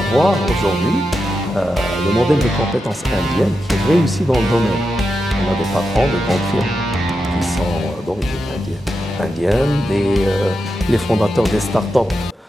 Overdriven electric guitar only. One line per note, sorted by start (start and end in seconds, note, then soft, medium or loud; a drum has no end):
0.00 0.47 G3 loud
0.49 1.12 F3 medium
1.13 1.44 G2 loud
1.45 1.71 G2 medium
1.77 2.41 F3 loud
2.42 2.73 G2 medium
2.74 muted overdriven electric guitar stroke medium
3.06 3.37 C3 loud
3.38 3.64 G2 medium
3.70 4.01 G2 loud
4.03 4.29 G2 medium
4.34 4.98 A#2 medium
4.99 5.30 G3 loud
5.31 5.95 G2 loud
5.95 6.27 A#2 loud
6.28 6.59 G2 loud
6.60 6.92 A#2 loud
6.93 7.57 F2 loud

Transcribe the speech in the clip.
voir aujourd'hui euh, le modèle de compétences indienne qui réussit dans le domaine. On a des patrons de grandes firmes qui sont euh, d'origine indienne, indienne des, euh, les fondateurs des startups